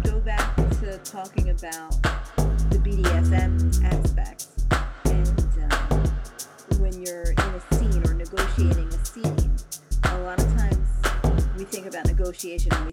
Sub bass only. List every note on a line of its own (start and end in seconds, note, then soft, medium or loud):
0.05 0.52 E1 medium
0.57 0.69 A1 medium
1.38 1.54 E1 loud
1.90 2.02 E1 medium
2.37 3.06 G#1 medium
3.05 3.68 E2 medium
3.71 3.87 B1 medium
3.91 4.02 E1 loud
4.05 4.21 E1 loud
4.57 4.69 E1 medium
5.05 5.33 G#1 medium
5.38 5.86 E1 medium
5.91 6.02 G#1 loud
6.72 6.88 E1 loud
7.24 7.36 E1 medium
7.71 8.00 G#1 medium
8.38 8.54 E1 medium
8.57 8.69 E2 medium
8.91 9.03 E1 medium
9.38 9.54 E1 loud
9.91 10.03 E1 medium
10.38 10.67 G#1 medium
10.71 11.19 E1 medium
11.24 11.36 A1 medium
12.05 12.21 E1 loud
12.58 12.69 E1 medium